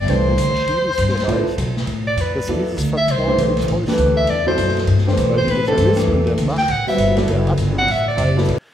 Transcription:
Already playing: D5
0.06 C2 E3 A3 D4 G4 C5, ride
0.11 C5
0.37 D2, hi-hat pedal, ride
0.57 ride
0.67 E2, ride
0.98 G2, hi-hat pedal, ride
1.09 snare
1.17 snare, ride
1.27 A2 F3 B3 E4 A4 D5, ride
1.47 muted upright bass stroke
1.57 B2, hi-hat pedal, ride
1.77 snare
1.86 A2, ride
2.07 D5
2.16 F2, hi-hat pedal, ride
2.21 B4
2.47 E2 F#3 B3 E4 A4 D5, ride
2.77 D2, hi-hat pedal, ride
2.97 E5
3.07 C2, ride
3.11 C5
3.27 E3 A3 D4 G4 C5
3.36 B1, hi-hat pedal, ride
3.57 snare, ride
3.67 A1, ride
3.86 E3 A3 D4 G4 B4, muted upright bass stroke, snare
3.98 D2, hi-hat pedal, ride
4.17 E5
4.27 E2 D5, ride
4.46 B2 F#3 E4 A4 C5 D5
4.58 F#2, hi-hat pedal, ride
4.69 snare
4.77 snare, ride
4.87 G2, ride
4.98 snare
5.07 E3 A3 D4 G4 C5, snare
5.17 B2, hi-hat pedal, ride
5.38 C5
5.46 A2 B4, ride
5.67 E3 A3 D4 G4 A4 C5
5.77 G2, hi-hat pedal, ride
5.96 E3 A3 D4 G4 A4, snare, ride
6.07 E2
6.27 ride
6.38 D2, hi-hat pedal, ride
6.48 snare
6.56 G5, snare, ride
6.68 A1 F#5, ride
6.87 G3 C4 F#4 B4 E5, muted upright bass stroke
6.97 G1, hi-hat pedal, ride
7.17 F#3 B3 E4 A4 D5, snare, ride
7.27 F#1, ride
7.47 ride
7.57 G1, hi-hat pedal, ride
7.78 F#5
7.87 A1 E5, ride
8.08 D5
8.17 F#1, hi-hat pedal, ride
8.37 F#3 B3 E4 A4 D5, snare
8.48 A1, ride

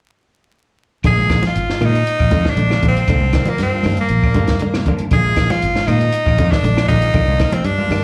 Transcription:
1.04 A#1 D3 D#3 G#3 D#4 F4 G#4, kick, closed hi-hat, low conga, claves
1.17 G#3 D#4 F4, high conga
1.30 A#1 D#3 G#3 D#4 F4, kick, snare, closed hi-hat, claves
1.43 F3, snare, closed hi-hat, high conga
1.47 F4
1.56 G#1, closed hi-hat
1.69 G#3 D#4 F4, snare
1.81 A#2 D#3 G#3 D#4 F4, closed hi-hat, high conga, claves
1.85 D#4
1.95 closed hi-hat
2.07 closed hi-hat
2.19 A#1 G#3 D#4 F4, kick, claves
2.30 F2 D3 D#3 G#3 D#4 F4, kick, closed hi-hat, high conga
2.45 D#3, muted fingered electric bass stroke, kick, snare
2.50 D4
2.56 A#1 D3, closed hi-hat, high conga
2.70 C3 G#3 D#4 F4, snare, high conga, claves
2.83 A#1 D3 D#3 G#3 D#4 F4, kick, closed hi-hat, low conga
2.88 C4
2.97 closed hi-hat
3.08 C2 D3 D#3 A#3 D4 F4, kick, closed hi-hat, low conga, claves
3.20 A#3 D4 F4, high conga
3.33 D#3 A#3 D4 F4, kick, snare, closed hi-hat, claves
3.46 F3 A#3, muted fingered electric bass stroke, closed hi-hat, high conga, low conga
3.58 G2 C4, snare, closed hi-hat
3.72 A#3 D4 F4
3.83 G2 D#3 A#3 D4 F4, open hi-hat, high conga, claves
3.97 A#3, closed hi-hat
4.09 A#1, closed hi-hat
4.23 A#3 D4 F4, kick, claves
4.34 G2 D3 D#3 A#3 D4 F4, kick, closed hi-hat, high conga
4.47 D#3, kick, snare, closed hi-hat
4.59 D3, closed hi-hat, high conga
4.74 C3 A#3 D4 F4, snare, high conga, claves
4.86 D3 D#3 A#3 D4 F4, kick, closed hi-hat, low conga
4.99 closed hi-hat
5.11 A#1 D3 D#3 G#3 D#4 F4 G#4, kick, closed hi-hat, low conga, claves
5.25 G#3 D#4 F4
5.36 A#1 D#3 G#3 D#4 F4, kick, snare, closed hi-hat, claves
5.50 F3 F4, snare, closed hi-hat, high conga
5.62 G#1, closed hi-hat
5.75 G#3 D#4 F4, snare, high conga
5.87 A#2 D#3 G#3 D#4 F4, closed hi-hat, high conga, claves
6.01 closed hi-hat
6.12 closed hi-hat
6.25 A#1 G#3 D#4 F4, kick, claves
6.38 F2 D3 D#3 G#3 D#4 F4, kick, closed hi-hat, high conga
6.52 D#3 D4, muted fingered electric bass stroke, kick, snare
6.63 A#1 D3, closed hi-hat, high conga
6.77 G#3 D#4 F4, muted clean electric guitar stroke, snare, high conga, claves
6.88 A#1 D3 D#3 G#3 D#4 F4, kick, closed hi-hat, high conga, low conga
7.02 closed hi-hat
7.14 C2 D3 D#3 A#3 D4 F4, kick, closed hi-hat, low conga, claves
7.27 A#3 D4 F4, high conga
7.39 D#3 A#3 D4 F4, kick, snare, closed hi-hat, claves
7.52 F3 C4, muted fingered electric bass stroke, closed hi-hat, high conga
7.64 G2 D4, closed hi-hat
7.78 A#3 D4 F4, high conga
7.90 G2 D#3 A#3 D4 F4, open hi-hat, high conga, claves

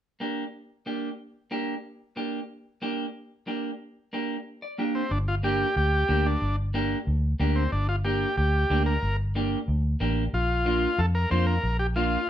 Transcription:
0.20 A#3 D4 G4
0.86 A#3 D4 G4
1.51 A#3 D4 G4
2.16 A#3 D4 G4
2.82 A#3 D4 G4
3.47 A#3 D4 G4
4.13 A#3 D4 G4
4.62 D5
4.78 A#3 D4 G4 G5
4.95 C4
5.11 G1 D4
5.28 F4
5.43 A#3 D4 G4
5.76 D2 G4
6.08 D2 A#3 D4 G4
6.26 D4
6.42 G1
6.74 A#3 D4 G4
7.07 D2
7.40 D2 A#3 D4 G4
7.56 C4
7.72 G1 D4
7.89 F4
8.05 A#3 D4 G4
8.37 D2 G4
8.70 D2 A#3 D4 G4
8.86 A#4
9.03 G1
9.35 A#3 D4 G4
9.68 D2
10.00 A1 A#3 D4 G4
10.33 A#1 F4
10.65 A#3 D4 F4
10.98 F2 A4
11.15 A#4
11.30 F2 A#3 D4 F4 C5
11.47 A#4
11.63 A#1
11.79 G4
11.96 A#3 D4 F4

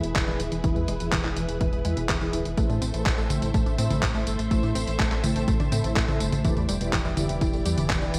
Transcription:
Already playing: E3 E4 G#4 B4 E5
0.03 E1 B2, closed hi-hat
0.16 E1 E3, kick, clap, closed hi-hat
0.28 E1 E3 E4 G#4 B4 E5, closed hi-hat
0.40 D1 E3, closed hi-hat
0.52 E1 E3, closed hi-hat
0.64 E1 E3 E4 G#4 B4 E5, kick, closed hi-hat
0.76 E2 G#3, closed hi-hat
0.88 E1 G#3, closed hi-hat
1.00 E1 B2 E3 E4 G#4 B4 E5, closed hi-hat
1.12 E1 E3, kick, clap, closed hi-hat
1.24 E1 E3, clap, closed hi-hat
1.36 E1 E3 E4 G#4 B4 G#5, closed hi-hat
1.48 E1 E3, closed hi-hat
1.61 E1 E3, kick, closed hi-hat
1.73 E1 G#3, closed hi-hat
1.85 E2 E3 G#3 E4 G#4 B4 E5, closed hi-hat
1.97 E1 B2, closed hi-hat
2.09 E1 E3, kick, clap, closed hi-hat
2.21 E1 E3 E4 G#4 B4 E5, closed hi-hat
2.33 D1 E3, closed hi-hat
2.45 E1 E3, closed hi-hat
2.57 A1 A3 E4 A4 C5 E5, kick, closed hi-hat, tambourine
2.69 A2 D4, closed hi-hat, tambourine
2.81 A1 C4, closed hi-hat, tambourine
2.94 A1 E3 A3 E4 A4 C5 E5, closed hi-hat, tambourine
3.06 A1 A3, kick, clap, closed hi-hat, tambourine
3.18 A1 A3, closed hi-hat, tambourine
3.30 A1 A3 E4 A4 C5 G5, closed hi-hat, high tom, tambourine
3.42 A1 A3, closed hi-hat, tambourine
3.54 A1 A3, kick, closed hi-hat, tambourine
3.66 A1 D4, closed hi-hat, tambourine
3.78 A2 A3 C4 E4 A4 C5 E5, closed hi-hat, tambourine
3.90 A1 E3, closed hi-hat, high tom, tambourine
4.03 A1 A3, kick, clap, closed hi-hat, tambourine
4.15 A1 A3 E4 A4 C5 E5, closed hi-hat, tambourine
4.27 G1 A3, closed hi-hat, tambourine
4.39 A1 A3, closed hi-hat, tambourine
4.51 A1 A3 E4 A4 C5 E5, kick, closed hi-hat, tambourine
4.63 A2 D4, closed hi-hat, tambourine
4.75 A1 C4, closed hi-hat, tambourine
4.87 A1 E3 A3 E4 A4 C5 E5, closed hi-hat, tambourine
4.99 A1 A3, kick, clap, closed hi-hat, tambourine
5.11 A1 A3, clap, closed hi-hat, tambourine
5.24 A1 A3 E4 A4 C5 G5, closed hi-hat, high tom, tambourine
5.36 A1 A3, closed hi-hat, tambourine
5.48 A1 A3, kick, closed hi-hat, tambourine
5.60 A1 D4, closed hi-hat, high tom, tambourine
5.72 A2 A3 C4 E4 A4 C5 E5, closed hi-hat, tambourine
5.84 A1 E3, closed hi-hat, tambourine
5.96 A1 A3, kick, clap, closed hi-hat, tambourine
6.08 A1 A3 E4 A4 C5 E5, closed hi-hat, high tom, tambourine
6.20 G1 A3, closed hi-hat, tambourine
6.32 A1 A3, closed hi-hat, high tom, tambourine
6.44 E1 E3 E4 G4 B4 D5, kick, closed hi-hat, tambourine
6.57 E2 A3, closed hi-hat, tambourine
6.69 E1 G3, closed hi-hat, tambourine
6.81 E1 B2 E3 E4 G4 B4 D5, closed hi-hat, tambourine
6.93 E1 E3, kick, clap, closed hi-hat, tambourine
7.05 E1 E3, closed hi-hat, tambourine
7.17 E1 E3 E4 G4 B4 E5, closed hi-hat, high tom, tambourine
7.29 E1 E3, closed hi-hat, tambourine
7.41 E1 E3, kick, closed hi-hat, tambourine
7.53 E1 A3, closed hi-hat, tambourine
7.65 E2 E3 G3 E4 G4 B4 D5, closed hi-hat, tambourine
7.78 E1 B2, closed hi-hat, high tom, tambourine
7.90 E1 E3, kick, clap, closed hi-hat, tambourine
8.02 E1 E3 E4 G4 B4 D5, closed hi-hat, tambourine
8.14 D1 E3, closed hi-hat, tambourine

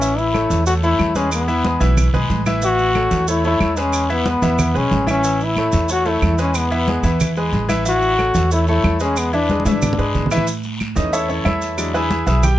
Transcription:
Already playing: A1 C#4
0.01 E3 E4 E5, high conga, long guiro, maracas
0.18 E4, high conga, maracas
0.34 A3 A4 C#5, high conga, short guiro, claves, maracas
0.50 E2, high conga, short guiro, maracas
0.67 A3 F#4 A4 C#5, high conga, long guiro, maracas
0.83 A3 E4 A4 C#5, high conga, maracas
0.99 E2, high conga, short guiro, claves, maracas
1.15 G#3 C#4 G#4 B4, high conga, short guiro, maracas
1.32 B3, high conga, long guiro, claves, maracas
1.48 E3 E4 E5, high conga, maracas
1.64 G#3 G#4 B4, high conga, short guiro, maracas
1.80 B1 E3 E4 E5, short guiro, maracas
1.97 high conga, low conga, long guiro, claves, maracas
2.13 B1 G#3 G#4 B4, high conga, low conga, maracas
2.30 A1, high conga, short guiro, maracas
2.46 E3 E4 E5, high conga, short guiro, claves, maracas
2.62 E3 E4 F#4 E5, long guiro, maracas
2.79 high conga, maracas
2.95 A3 A4 C#5, high conga, short guiro, claves, maracas
3.11 E2, high conga, short guiro, maracas
3.28 A3 E4 A4 C#5, high conga, long guiro, maracas
3.44 A3 E4 A4 C#5, high conga, maracas
3.61 E2, high conga, short guiro, claves, maracas
3.77 G#3 C#4 G#4 B4, short guiro, maracas
3.93 high conga, long guiro, claves, maracas
4.09 E3 B3 E4 E5, high conga, maracas
4.26 G#3 G#4 B4, high conga, short guiro, maracas
4.42 E2 E3 E4 E5, short guiro, maracas
4.59 high conga, low conga, long guiro, claves, maracas
4.75 B1 G#3 C#4 G#4 B4, high conga, maracas
4.91 A1, high conga, short guiro, maracas
5.07 E3 C#4 E4 E5, high conga, short guiro, claves, maracas
5.24 E3 E4 E5, high conga, long guiro, maracas
5.40 E4, high conga, maracas
5.56 A3 A4 C#5, high conga, short guiro, claves, maracas
5.72 E2, high conga, short guiro, maracas
5.89 A3 F#4 A4 C#5, high conga, long guiro, maracas
6.05 A3 E4 A4 C#5, high conga, maracas
6.22 E2, high conga, short guiro, claves, maracas
6.38 G#3 C#4 G#4 B4, short guiro, maracas
6.54 B3, high conga, long guiro, claves, maracas
6.71 E3 E4 E5, high conga, maracas
6.87 G#3 G#4 B4, high conga, short guiro, maracas
7.03 E2 E3 E4 E5, short guiro, maracas
7.20 high conga, low conga, long guiro, claves, maracas
7.36 G#3 G#4 B4, high conga, maracas
7.53 A1, high conga, short guiro, maracas
7.69 E3 E4 E5, high conga, short guiro, claves, maracas
7.85 E3 E4 F#4 E5, high conga, long guiro, maracas
8.02 high conga, maracas
8.18 A3 A4 C#5, high conga, short guiro, claves, maracas
8.35 E2, high conga, short guiro, maracas
8.51 A3 E4 A4 C#5, high conga, long guiro, maracas
8.67 A3 E4 A4 C#5, high conga, maracas
8.84 E2, high conga, short guiro, claves, maracas
9.00 G#3 C#4 G#4 B4, short guiro, maracas
9.17 B3, high conga, long guiro, claves, maracas
9.33 E3 D4 E4 E5, high conga, maracas
9.49 G#3 G#4 B4, high conga, short guiro, maracas
9.60 high conga
9.65 G#2 E3 D4 E4 E5, short guiro, maracas
9.71 high conga
9.82 low conga, long guiro, claves, maracas
9.93 low conga
9.98 G#2 G#3 G#4 B4, maracas
10.15 A2, low conga, short guiro, maracas
10.26 low conga
10.31 E3 E4 E5, short guiro, claves, maracas
10.37 low conga
10.47 high conga, long guiro, maracas
10.63 high conga, maracas
10.80 high conga, short guiro, claves, maracas
10.95 E2 E3 A3 C#4 D#4 D#5, high conga, short guiro, maracas
11.13 E4 A4 C#5 E5, high conga, long guiro, maracas
11.29 C#4 E4 A4 C#5, high conga, maracas
11.45 E2 E4 A4 C#5 E5, high conga, short guiro, claves, maracas
11.62 short guiro, maracas
11.77 F#3 G#3 D4, high conga, long guiro, claves, maracas
11.94 E4 G#4 B4 E5, high conga, maracas
12.11 high conga, short guiro, maracas
12.27 B1 E4 G#4 B4 E5, high conga, short guiro, maracas
12.43 G4 G5, high conga, low conga, long guiro, claves, maracas

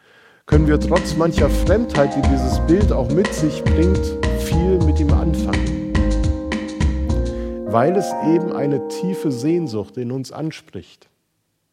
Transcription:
0.51 C2 G3 C4 D#4 C5, kick, low conga, shaker
0.81 high conga, shaker
0.96 A#1, finger snap, cross-stick, shaker
1.09 low conga, shaker
1.35 G#1 G#3 C4 D#4, finger snap, kick, cross-stick, high conga, shaker
1.40 B4
1.47 C5
1.53 shaker
1.66 kick, shaker
1.95 F5 G#5, finger snap, cross-stick, high conga, shaker
2.11 D#5 G5, shaker
2.23 C2 F5, finger snap, kick, cross-stick, high conga, low conga, shaker
2.39 C5 D#5
2.50 A#1 A#3 C#4 F4, shaker
2.55 C5
2.68 shaker
2.80 A#1, kick, low conga, shaker
3.09 A#4 C#5, high conga, shaker
3.24 finger snap, cross-stick, shaker
3.37 C5 D#5, low conga, shaker
3.54 A#4 C#5
3.64 D#2 G#3 C#4 D#4, finger snap, kick, cross-stick, high conga, shaker
3.69 A#4
3.82 shaker
3.95 kick, shaker
4.23 A#1 D#5, finger snap, cross-stick, high conga, shaker
4.39 shaker
4.52 C#2 G#5, kick, high conga, low conga, shaker
4.81 D#2, shaker
4.97 shaker
5.08 C2 G3 C4 D#4 C5, kick, low conga, shaker
5.38 high conga, shaker
5.53 A#1, finger snap, cross-stick, shaker
5.66 low conga, shaker
5.93 G#1 G#3 C4 D#4, finger snap, kick, cross-stick, high conga, shaker
5.98 C5
6.10 shaker
6.23 kick, shaker
6.52 finger snap, cross-stick, high conga, shaker
6.68 shaker
6.81 C2, finger snap, kick, cross-stick, high conga, low conga, shaker
7.07 A#1 A#3 C4 F4, shaker
7.12 C#4 C5
7.25 shaker
7.66 C5 D#5
7.82 C#5 F5
7.95 D#5 G5
8.11 G5 A#5
8.21 G#3 C#4 D#4
8.26 A#4

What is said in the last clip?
können wir trotz mancher Fremdheit, die dieses Bild auch mit sich bringt, viel mit ihm anfangen. Weil es eben eine tiefe Sehnsucht in uns anspricht.